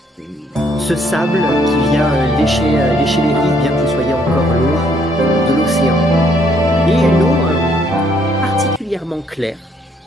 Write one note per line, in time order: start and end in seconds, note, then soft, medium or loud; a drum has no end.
0.55 1.46 D2 soft
0.55 4.24 D2 soft
0.55 2.38 F3 soft
0.55 1.45 F4 soft
0.55 3.31 A4 soft
0.55 3.31 D5 soft
0.55 triangle soft
1.03 1.91 A5 soft
1.48 2.37 A3 soft
1.48 2.37 D4 soft
1.48 1.95 E4 soft
1.48 2.38 A4 soft
1.94 2.41 D4 soft
1.94 2.41 G5 soft
2.40 3.91 A2 soft
2.40 2.89 A3 soft
2.40 4.29 F4 soft
2.40 3.81 F5 medium
2.89 3.36 G3 soft
3.34 4.29 F3 soft
3.34 4.24 A3 soft
3.34 4.24 D4 soft
3.34 4.26 A4 soft
3.34 4.24 A4 soft
3.34 4.26 D5 soft
3.81 4.28 E5 soft
4.27 5.16 E2 soft
4.27 7.88 E2 soft
4.27 4.75 G3 soft
4.27 5.20 E4 soft
4.27 5.18 G4 soft
4.27 5.19 C5 soft
4.27 7.46 D5 medium
4.75 5.19 A3 soft
5.18 6.07 G3 soft
5.18 6.99 A3 soft
5.18 6.07 C4 soft
5.18 5.65 D4 soft
5.18 6.10 G4 soft
5.18 6.07 C5 soft
5.18 6.10 C5 soft
5.66 7.92 C4 soft
6.11 7.56 E3 soft
6.11 7.92 A4 soft
6.11 7.02 E5 soft
7.02 7.88 G3 soft
7.02 7.48 G3 soft
7.02 7.88 C4 soft
7.02 7.88 C5 soft
7.02 7.91 E5 soft
7.47 7.93 F4 soft
7.47 7.91 A5 soft
7.92 8.76 G2 soft
7.92 8.76 E3 soft
7.92 8.38 E4 soft
7.92 8.76 G4 soft
7.92 8.76 C5 soft
7.92 8.76 G5 soft
8.39 8.76 D4 soft